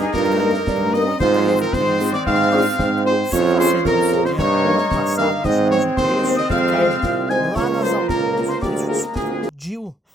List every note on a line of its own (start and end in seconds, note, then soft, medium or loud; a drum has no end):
0.00 1.16 A#3 loud
0.00 0.10 D#4 loud
0.00 1.16 D#4 loud
0.00 0.13 G#4 loud
0.00 0.07 G#4 loud
0.00 0.13 G#5 loud
0.00 snare medium
0.13 0.58 G2 loud
0.13 0.39 F4 loud
0.13 0.95 A#4 loud
0.13 0.90 A#4 loud
0.13 0.95 A#5 loud
0.13 concert bass drum medium
0.13 snare medium
0.41 0.51 A#3 medium
0.41 0.51 D#4 medium
0.41 0.53 D#4 loud
0.41 0.51 A#4 medium
0.54 snare medium
0.67 1.12 G2 loud
0.67 0.92 D4 loud
0.67 concert bass drum medium
0.67 snare medium
0.93 1.03 A#3 medium
0.93 1.06 D#4 medium
0.93 1.03 D#4 medium
0.93 1.03 A#4 medium
0.93 1.18 D#5 loud
0.93 1.20 D#5 loud
0.93 1.19 D#6 loud
0.93 snare medium
1.20 1.65 G#2 loud
1.20 3.15 G#3 loud
1.20 3.15 C4 loud
1.20 1.94 F4 loud
1.20 1.57 C5 loud
1.20 1.57 C6 loud
1.20 concert bass drum medium
1.20 snare medium
1.20 crash soft
1.47 1.57 C4 medium
1.47 1.57 F4 medium
1.47 1.57 G#4 medium
1.47 snare medium
1.60 1.73 A#4 loud
1.60 1.75 A#4 loud
1.60 1.66 A#5 loud
1.73 2.14 G#2 loud
1.73 2.13 C5 loud
1.73 2.11 C6 loud
1.73 concert bass drum medium
1.73 snare medium
2.00 2.09 C4 medium
2.00 2.09 F4 medium
2.00 2.09 G#4 medium
2.00 snare medium
2.13 2.26 D5 loud
2.13 2.19 D6 loud
2.13 snare medium
2.26 2.71 G#2 loud
2.26 2.51 C4 loud
2.26 3.02 F5 loud
2.26 3.02 F6 loud
2.26 concert bass drum medium
2.26 snare medium
2.52 2.63 C4 medium
2.52 2.64 D4 loud
2.52 2.63 F4 medium
2.52 2.63 G#4 medium
2.79 3.24 G#2 loud
2.79 3.29 C4 loud
2.79 concert bass drum medium
2.79 snare medium
3.05 3.15 C4 medium
3.05 3.15 F4 medium
3.05 3.15 G#4 medium
3.05 3.34 C5 loud
3.05 3.31 C5 loud
3.05 3.12 C6 loud
3.32 3.77 F2 loud
3.32 4.34 G#3 loud
3.32 4.34 C#4 loud
3.32 4.34 F4 loud
3.32 3.57 C#5 loud
3.32 3.59 C#5 loud
3.32 3.39 C#6 loud
3.32 concert bass drum medium
3.32 snare medium
3.32 crash medium
3.59 3.68 C#4 medium
3.59 3.68 F4 loud
3.59 3.68 G#4 medium
3.59 3.83 C5 loud
3.59 3.71 C5 loud
3.59 3.84 C6 loud
3.59 snare medium
3.85 4.30 F2 loud
3.85 4.22 A#4 loud
3.85 4.23 A#4 loud
3.85 4.27 A#5 loud
3.85 concert bass drum medium
3.85 snare medium
4.12 4.21 C#4 medium
4.12 4.21 F4 medium
4.12 4.21 G#4 medium
4.12 snare medium
4.25 4.31 C5 loud
4.25 4.32 C5 loud
4.25 4.38 C6 loud
4.25 snare medium
4.38 4.83 G2 loud
4.38 5.41 A#3 loud
4.38 5.40 D#4 loud
4.38 5.14 C#5 loud
4.38 5.14 C#6 loud
4.38 concert bass drum medium
4.38 snare medium
4.65 4.74 A#3 medium
4.65 4.74 D#4 loud
4.65 4.74 A#4 medium
4.78 snare medium
4.91 5.36 G2 loud
4.91 concert bass drum medium
4.91 snare medium
5.17 5.28 A#3 medium
5.17 5.27 D#4 medium
5.17 5.28 A#4 medium
5.17 5.42 F5 loud
5.17 5.46 F5 loud
5.17 5.24 F6 loud
5.17 snare medium
5.44 5.89 G#2 loud
5.44 7.56 G#3 loud
5.44 7.57 C4 loud
5.44 6.52 C4 loud
5.44 5.71 D#5 medium
5.44 5.70 D#5 loud
5.44 5.50 D#6 medium
5.44 concert bass drum medium
5.44 snare medium
5.44 crash soft
5.70 5.81 G#3 medium
5.70 5.81 C4 medium
5.70 5.81 C5 medium
5.70 5.97 C#5 loud
5.70 5.83 C#5 loud
5.70 5.77 C#6 loud
5.70 snare medium
5.96 6.42 D#2 loud
5.96 6.34 C5 loud
5.96 6.38 C5 loud
5.96 6.34 C6 loud
5.96 concert bass drum medium
5.96 snare medium
6.24 6.34 G#3 medium
6.24 6.34 C4 medium
6.24 6.34 C5 medium
6.24 snare medium
6.36 6.43 D#5 loud
6.36 6.50 D#5 loud
6.36 6.49 D#6 loud
6.36 snare medium
6.50 6.94 F2 loud
6.50 7.03 G#3 loud
6.50 7.26 F5 loud
6.50 7.13 F5 loud
6.50 7.31 F6 loud
6.50 concert bass drum medium
6.50 snare medium
6.77 6.87 G#3 medium
6.77 6.86 F4 medium
6.77 6.86 C5 medium
6.90 snare medium
7.03 7.48 C2 medium
7.03 7.28 F4 loud
7.03 concert bass drum medium
7.03 snare medium
7.29 7.39 G#3 medium
7.29 7.57 D#4 loud
7.29 7.39 F4 medium
7.29 7.39 C5 medium
7.29 7.57 G#5 loud
7.29 7.42 G#5 loud
7.29 7.54 G#6 loud
7.29 snare medium
7.54 8.01 C#2 loud
7.54 8.58 F3 loud
7.54 9.49 A#3 loud
7.54 8.62 F4 loud
7.54 7.85 C#5 loud
7.54 7.69 C#5 medium
7.54 7.80 C#6 loud
7.54 concert bass drum medium
7.54 snare medium
7.54 crash soft
7.82 7.92 A#3 medium
7.82 7.92 F4 medium
7.82 7.92 A#4 medium
7.82 8.08 C5 loud
7.82 8.09 C5 loud
7.82 8.10 C6 loud
7.82 snare medium
8.09 8.54 C#2 loud
8.09 8.52 A#4 loud
8.09 8.49 A#4 loud
8.09 8.47 A#5 medium
8.09 concert bass drum medium
8.09 snare medium
8.35 8.45 A#3 medium
8.35 8.45 F4 medium
8.35 8.45 A#4 medium
8.35 snare medium
8.48 8.63 C5 medium
8.48 8.64 C5 loud
8.48 8.61 C6 loud
8.48 snare medium
8.61 9.03 D2 loud
8.61 9.49 G#3 medium
8.61 8.95 G4 loud
8.61 8.89 D5 medium
8.61 8.88 D5 loud
8.61 8.68 D6 medium
8.61 concert bass drum medium
8.61 snare medium
8.88 8.98 A#3 medium
8.88 8.98 F4 medium
8.88 8.98 G#4 medium
8.88 9.01 A#4 loud
8.88 9.01 A#4 medium
8.88 9.17 A#5 medium
9.02 snare medium
9.15 9.49 D2 medium
9.15 9.49 F4 medium
9.15 9.49 G#4 loud
9.15 9.49 G#5 medium
9.15 concert bass drum medium
9.15 snare medium
9.42 9.49 A#3 medium
9.42 9.49 F4 medium
9.42 9.49 G#4 medium
9.42 snare medium